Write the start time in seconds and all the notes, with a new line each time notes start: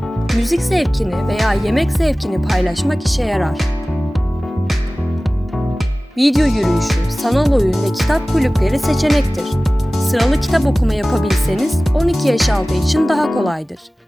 0.02 A3 C#4 F#4 A4
0.16 A1
0.29 A3 C#4 F#4 B4, kick, snare, clap
0.57 B1 A3 C#4 F#4 B4
0.85 C#2 A3 C#4 F#4 A4, kick
1.12 F#1 A3 C#4 F#4 A4
1.39 A3 C#4 F#4 A4, kick, snare, clap
1.54 A1
1.68 D2 A3 D4 E4 F#4
1.82 C#2
1.95 kick
2.23 A3 D4 E4 F#4
2.37 D2
2.50 A3 D4 E4 F#4, kick, snare, clap
2.78 F#2 A3 D4 E4 F#4
3.05 E2 A3 D4 E4 F#4, kick
3.33 D2 A3 D4 E4 F#4
3.60 A3 D4 E4 F#4, kick, snare, clap
3.88 D#2 A3 D4 E4 F#4
4.15 E2 G#3 B3 E4 F#4, kick
4.43 G#3 B3 E4 F#4
4.57 F#2
4.70 G#3 B3 E4 F#4, kick, snare, clap
4.98 E2 G#3 B3 E4 F#4
5.25 F#2 G#3 B3 E4 F#4, kick
5.53 B1 G#3 B3 E4 F#4
5.80 kick, snare
6.35 A1 A3 C#4 E4 A4, kick, closed hi-hat, crash, shaker
6.49 closed hi-hat, shaker
6.63 A1 A3 C#4 E4 A4, open hi-hat, shaker
6.77 closed hi-hat, shaker
6.90 muted fingered electric bass stroke, kick, snare, clap, closed hi-hat, shaker
7.04 A2, closed hi-hat, shaker
7.18 A3 C#4 E4 F#4, open hi-hat, shaker
7.32 A1, closed hi-hat, shaker
7.45 A3 C#4 E4 A4, kick, closed hi-hat, shaker
7.59 A1, closed hi-hat, shaker
7.73 A2 A3 C#4 E4 A4, open hi-hat, shaker
7.86 closed hi-hat, shaker
8.00 A2 A3 C#4 E4 A4, kick, snare, clap, closed hi-hat, shaker
8.15 closed hi-hat, shaker
8.28 A1 A3 C#4 E4 A4, open hi-hat, shaker
8.42 F1, closed hi-hat, shaker
8.55 F#1 A3 C#4 F#4 A4, kick, closed hi-hat, shaker
8.69 closed hi-hat, shaker
8.83 F#1 A3 C#4 F#4 A4, open hi-hat, shaker
8.97 closed hi-hat, shaker
9.10 A3 C#4 F#4 A4, muted fingered electric bass stroke, kick, snare, clap, closed hi-hat, shaker
9.24 F#2, closed hi-hat, shaker
9.38 A3 C#4 F#4 A4, open hi-hat, shaker
9.52 F#1, closed hi-hat, shaker
9.65 A3 C#4 F#4 A4, kick, closed hi-hat, shaker
9.79 F#1, closed hi-hat, shaker
9.93 F#2 A3 C#4 F#4 A4, open hi-hat, shaker
10.07 closed hi-hat, shaker
10.20 A3 C#4 F#4 A4, kick, snare, clap, closed hi-hat, shaker
10.35 C#2, closed hi-hat, shaker
10.48 D2 A3 D4 E4 F#4, open hi-hat, shaker
10.62 C#2, closed hi-hat, shaker
10.76 D2, kick, closed hi-hat, shaker
10.90 closed hi-hat, shaker
11.03 D2 A3 D4 E4 G#4, open hi-hat, shaker
11.17 closed hi-hat, shaker
11.30 A3 E4 A4, muted fingered electric bass stroke, kick, snare, clap, closed hi-hat, shaker
11.45 D3, closed hi-hat, shaker
11.58 A3 D4 E4 F#4, open hi-hat, shaker
11.72 E2, closed hi-hat, shaker
11.86 A3 D4 E4 F#4, kick, closed hi-hat, shaker
12.00 D2, closed hi-hat, shaker
12.13 D3 A3 D4 E4 F#4, open hi-hat, shaker
12.27 closed hi-hat, shaker
12.40 D3 A3 D4 E4 F#4, kick, snare, clap, closed hi-hat, shaker
12.55 closed hi-hat, shaker
12.68 D2 A3 D4 E4 F#4, open hi-hat, shaker
12.82 D#2, closed hi-hat, shaker
12.96 G#3 B3 E4 F#4
13.23 G#3 B3 E4 F#4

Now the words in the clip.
Müzik zevkini veya yemek zevkini paylaşmak işe yarar. Video yürüyüşü, sanal oyun ve kitap kulüpleri seçenektir. Sıralı kitap okuma yapabilseniz 12 yaş altı için daha kolaydır.